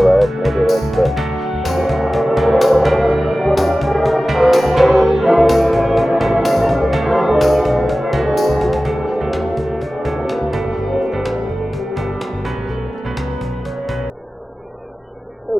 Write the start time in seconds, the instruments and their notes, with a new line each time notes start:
Already playing: fingered electric bass B1, analog synth pad D3 A3 C#4 F#4, grand piano E3 A3 C#4 A4
0.21 soft synth lead A4, cajon bass
0.44 fingered electric bass C#2, grand piano E3 A3 C#4 E4, cajon bass
0.69 cajon slap, tambourine
0.81 fingered electric bass C#2
0.93 fingered electric bass B1, soft synth lead F#5, cajon bass
1.05 fingered electric bass C#2, cajon bass
1.16 fingered electric bass D2, grand piano F#3 A3 D4 A4, analog synth pad D4 A4, cajon bass
1.41 cajon slap
1.54 fingered electric bass D2
1.65 fingered electric bass E2, cajon slap, tambourine
1.89 fingered electric bass D2, cajon bass
2.13 soft synth lead D5, cajon bass
2.36 fingered electric bass D2, grand piano F#3 A3 D4 E4, cajon bass
2.46 soft synth lead D5
2.61 soft synth lead E5, cajon slap, tambourine
2.73 fingered electric bass D2
2.85 fingered electric bass D2, grand piano G3 A#3 D4 A#4, analog synth pad G4 A#4, cajon bass
2.97 fingered electric bass C#2
3.09 fingered electric bass D2, soft synth lead D5, cajon slap
3.33 cajon slap
3.45 fingered electric bass D2
3.57 fingered electric bass E2, soft synth lead D5, cajon slap, tambourine
3.81 fingered electric bass D2, cajon bass
4.05 cajon bass
4.28 fingered electric bass D2, grand piano G3 A#3 D4 A#4, cajon bass
4.53 cajon slap, tambourine
4.66 fingered electric bass D2
4.76 fingered electric bass D2, analog synth pad C#3 A3 E4, grand piano E3 A3 C#4 A4, cajon bass
4.89 fingered electric bass C#2
5.01 fingered electric bass D2, soft synth lead A4, cajon slap
5.25 cajon slap
5.37 fingered electric bass D2, soft synth lead A4
5.49 fingered electric bass C#2, cajon slap, tambourine
5.73 fingered electric bass A1, soft synth lead C#5, cajon bass
5.97 soft synth lead D5, cajon bass
6.20 fingered electric bass A1, grand piano E3 A3 C#4 A4, soft synth lead E5, cajon bass
6.45 soft synth lead D5, cajon slap, tambourine
6.57 fingered electric bass A1
6.69 fingered electric bass B1, cajon bass
6.82 fingered electric bass C#2
6.92 fingered electric bass D2, grand piano E3 A3 C#4 A4, soft synth lead C#5, cajon bass
7.17 cajon slap
7.29 fingered electric bass D2, soft synth lead A4
7.41 fingered electric bass C#2, cajon slap, tambourine
7.65 fingered electric bass B1, soft synth lead B4, cajon bass
7.89 soft synth lead C#5, cajon bass
8.13 fingered electric bass C#2, grand piano E3 A3 C#4 F#4, cajon bass
8.37 soft synth lead F#4, cajon slap, tambourine
8.49 fingered electric bass C#2
8.61 fingered electric bass B1, soft synth lead F#4, cajon bass
8.73 fingered electric bass C#2, cajon bass
8.84 fingered electric bass D2, grand piano E3 A3 D4 A4, soft synth lead G4, cajon bass
9.09 cajon slap
9.20 fingered electric bass D2, grand piano E3 A3 D4 A4
9.33 fingered electric bass E2, soft synth lead A4, cajon slap
9.57 fingered electric bass D2, cajon bass
9.81 soft synth lead D5, cajon bass
10.04 fingered electric bass D2, grand piano E3 A3 D4 A4, soft synth lead C#5, cajon bass
10.29 soft synth lead B4, cajon slap
10.41 fingered electric bass D2
10.53 fingered electric bass G1, grand piano G3 B3 D4 A4, soft synth lead A4, cajon bass
10.65 fingered electric bass F#1
10.77 fingered electric bass G1, cajon slap
11.01 cajon slap
11.12 fingered electric bass G1, grand piano G3 B3 D4 A4, soft synth lead G4
11.25 fingered electric bass A1, cajon slap
11.49 fingered electric bass G1, soft synth lead A4, cajon slap
11.73 soft synth lead G4, cajon bass
11.96 fingered electric bass G1, grand piano G3 B3 D4 A4, cajon bass
12.21 soft synth lead F#4, cajon slap
12.33 fingered electric bass G1
12.44 fingered electric bass B1, grand piano F#3 B3 C#4 B4, soft synth lead G4, cajon bass
12.57 fingered electric bass A1
12.69 fingered electric bass B1, soft synth lead A4, cajon slap
12.93 soft synth lead A4, cajon slap
13.05 fingered electric bass B1, grand piano F#3 B3 C#4 B4
13.17 fingered electric bass C#2, soft synth lead B4, cajon slap
13.41 fingered electric bass B1, cajon bass
13.65 soft synth lead C#5, cajon bass
13.88 fingered electric bass B1, grand piano F#3 B3 C#4 B4, cajon bass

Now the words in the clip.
right. Maybe that's best. Hey,